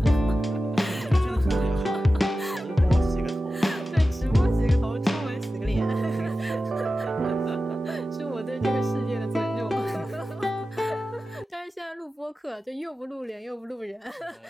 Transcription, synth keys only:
0.03 1.44 A2 medium
0.03 1.45 A3 medium
0.03 1.46 E4 soft
0.08 1.47 F#4 medium
0.08 1.48 C5 medium
1.46 2.87 G3 medium
1.46 2.88 D4 medium
1.46 2.89 F#5 medium
1.51 2.90 A4 medium
1.51 2.91 B4 medium
2.88 4.30 E3 medium
2.88 4.31 B3 medium
2.88 4.31 F#4 medium
2.94 4.32 G4 medium
2.94 4.33 D5 medium
4.30 5.72 A2 medium
4.30 5.73 A3 medium
4.30 4.42 C4 medium
4.36 5.75 G4 medium
4.36 5.76 B4 medium
4.41 5.77 C#4 medium
5.74 7.15 A2 medium
5.74 7.16 A3 medium
5.74 6.47 E4 medium
5.79 6.48 F#4 medium
5.79 6.48 C5 medium
6.49 6.70 E4 medium
6.49 6.70 C5 medium
6.71 6.84 F#4 medium
6.71 6.84 D5 medium
6.85 7.05 E5 medium
7.07 7.41 A4 soft
7.07 7.40 F#5 medium
7.18 8.59 E3 medium
7.18 8.60 B3 medium
7.18 8.60 F#4 medium
7.23 8.61 G4 medium
7.23 8.62 D5 medium
8.60 11.43 A2 medium
8.60 11.44 A3 medium
8.60 11.44 C#4 medium
8.66 11.44 G4 medium
8.66 11.44 B4 medium

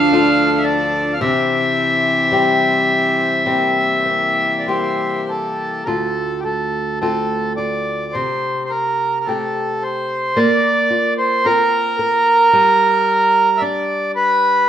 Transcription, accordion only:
0.00 0.63 F5 loud
0.58 0.65 E5 medium
0.64 1.14 D5 medium
1.13 1.20 F5 medium
1.21 5.25 E5 medium
4.59 4.67 D5 soft
4.68 5.31 C5 medium
5.29 5.84 A4 medium
5.84 6.40 A4 medium
5.84 5.87 A#4 soft
6.40 6.44 G4 soft
6.45 6.99 A4 medium
7.01 7.53 A4 medium
7.57 8.15 D5 medium
8.13 8.63 C5 medium
8.65 8.71 C5 soft
8.70 9.19 A#4 medium
9.20 9.27 A#4 soft
9.25 9.83 A4 medium
9.82 10.39 C5 medium
10.36 11.14 D5 medium
11.18 11.46 C5 medium
11.45 13.61 A#4 medium
13.57 14.12 D5 medium
13.57 13.63 E5 medium
14.16 14.69 B4 medium

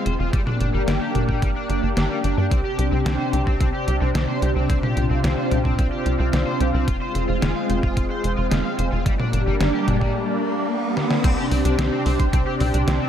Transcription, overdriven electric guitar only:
0.06 0.13 C5 medium
0.20 0.30 F4 medium
0.33 0.40 G3 medium
0.47 0.57 D4 medium
0.61 0.67 D4 medium
0.74 0.81 G3 loud
0.88 0.95 G3 medium
1.01 1.12 G4 medium
1.15 1.22 D4 medium
1.29 1.39 G3 medium
1.42 1.49 G3 medium
1.56 1.66 D4 medium
1.70 1.80 D4 medium
1.83 1.87 D4 loud
1.97 2.07 D4 medium
2.10 2.17 G3 medium
2.24 2.34 D4 medium
2.38 2.45 D4 medium
2.51 2.58 C4 medium
2.65 2.75 G4 medium
2.79 2.85 G4 medium
2.92 2.99 C4 loud
3.06 3.13 C4 loud
3.20 3.30 C5 medium
3.33 3.40 G4 medium
3.47 3.57 C4 medium
3.61 3.67 C4 medium
3.74 3.84 G4 medium
3.88 3.95 G4 medium
4.01 4.08 C4 loud
4.15 4.22 C4 loud
4.29 4.39 C5 medium
4.42 4.49 G4 medium
4.56 4.66 C4 medium
4.70 4.76 C4 medium
4.83 4.93 G4 medium
4.97 5.04 G4 medium
5.11 5.17 C4 loud
5.24 5.31 C4 medium
5.38 5.48 C5 medium
5.51 5.58 G4 medium
5.65 5.75 C4 medium
5.79 5.86 C4 medium
5.92 6.03 G4 medium
6.06 6.13 G4 medium
6.20 6.27 C4 loud
6.33 6.40 C4 loud
6.47 6.57 C5 medium
6.61 6.67 G4 medium
6.74 6.84 C4 medium
6.88 6.95 F4 medium
7.02 7.12 C5 medium
7.15 7.22 C5 medium
7.29 7.36 F4 loud
7.42 7.49 F4 loud
7.56 7.66 F5 medium
7.70 7.76 C5 medium
7.83 7.94 F4 medium
7.97 8.04 F4 medium
8.10 8.21 C5 medium
8.24 8.31 C5 medium
8.38 8.45 F4 loud
8.51 8.58 F4 loud
8.65 8.75 F5 medium
8.79 8.86 C5 medium
8.92 9.03 F4 medium
9.06 9.13 G3 medium
9.20 9.30 D4 medium
9.33 9.40 D4 medium
9.47 9.54 G3 loud
9.61 9.67 G3 loud
9.74 9.84 G4 medium
9.88 9.95 D4 medium
10.02 10.12 G3 medium
11.24 11.31 C4 medium
11.38 11.45 G4 loud
11.51 11.58 C4 medium
11.65 11.72 D4 medium
11.79 11.83 C4 medium
11.92 12.03 C4 medium
12.06 12.16 C4 medium
12.20 12.24 C5 medium
12.33 12.40 C4 medium
12.47 12.54 G4 loud
12.61 12.67 C4 medium
12.74 12.81 D4 medium
12.88 12.92 C4 medium
13.01 13.09 C4 medium

